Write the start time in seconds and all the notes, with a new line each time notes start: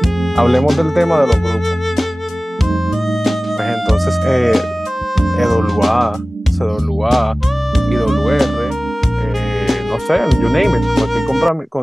0.01 F2 F3 A3 C4 G#4, kick, closed hi-hat
0.36 F2, closed hi-hat
0.54 snare
0.68 A4, snare, closed hi-hat
1.00 closed hi-hat
1.32 F2, kick, closed hi-hat
1.65 closed hi-hat
1.97 snare, closed hi-hat
2.28 A4, closed hi-hat
2.59 F2 G3 A3 D#4 C5, kick, closed hi-hat
2.92 A2 D#5, closed hi-hat
3.24 snare, closed hi-hat
3.43 snare
3.57 F5, closed hi-hat
3.89 F2 D#5, kick, closed hi-hat
4.21 closed hi-hat
4.53 snare, closed hi-hat
4.85 C5, closed hi-hat
5.01 muted fingered electric bass stroke
5.15 F2 G3 A3 D4, kick, closed hi-hat
5.50 F2, closed hi-hat
5.68 snare
5.82 snare, closed hi-hat
6.00 snare
6.14 closed hi-hat
6.46 F2, kick, closed hi-hat
6.78 D#2, closed hi-hat
7.10 D2, snare, closed hi-hat
7.42 C2 D5, kick, closed hi-hat
7.73 A#1 G#3 C4 D4, kick, closed hi-hat
8.06 D2 D5, closed hi-hat
8.39 snare, closed hi-hat
8.71 A#4, closed hi-hat
9.03 A#1, kick, closed hi-hat
9.34 G#4, closed hi-hat
9.68 snare, closed hi-hat
9.98 A#4, closed hi-hat
10.16 muted fingered electric bass stroke
10.30 A#1 G#3 C4 D4, kick, closed hi-hat
10.64 A#1, closed hi-hat
10.81 snare
10.96 snare, closed hi-hat
11.28 closed hi-hat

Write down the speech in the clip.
Hablemos del tema de los grupos. Pues entonces, eh, EWA, CWA, IWR, eh, no sé, you name it, cualquier, compra-